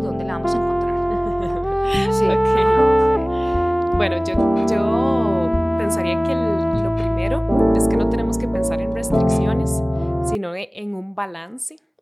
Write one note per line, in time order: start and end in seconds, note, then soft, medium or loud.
0.00 1.92 F1 medium
0.00 4.35 G3 soft
0.00 4.36 A3 soft
0.00 2.75 C4 soft
0.00 4.37 G4 soft
0.00 4.37 E5 soft
0.44 1.65 F4 medium
1.63 2.07 G4 medium
1.94 3.50 C2 medium
2.05 3.18 A4 medium
2.76 4.35 C4 soft
2.76 4.36 D4 soft
2.76 4.37 A4 soft
3.16 3.28 E4 soft
3.27 4.07 F4 medium
3.54 3.92 E2 soft
3.93 4.31 F2 medium
4.05 8.75 E4 medium
4.34 5.50 E2 medium
4.34 6.74 G3 soft
4.34 6.74 A#3 soft
4.38 6.75 D4 soft
4.38 6.75 E4 soft
4.38 6.75 G4 soft
5.53 6.69 E2 medium
6.73 9.06 A1 medium
7.49 9.08 G3 soft
7.49 9.10 A#3 soft
7.54 9.11 C#4 soft
7.54 9.12 E4 soft
7.60 9.14 A4 soft
7.94 8.88 A#4 soft
8.53 9.37 C#5 soft
9.10 10.35 D2 medium
9.10 10.35 C3 soft
9.10 10.35 F3 soft
9.10 10.35 A3 soft
9.10 10.35 G4 soft
9.10 10.35 E5 soft
9.97 10.35 F4 medium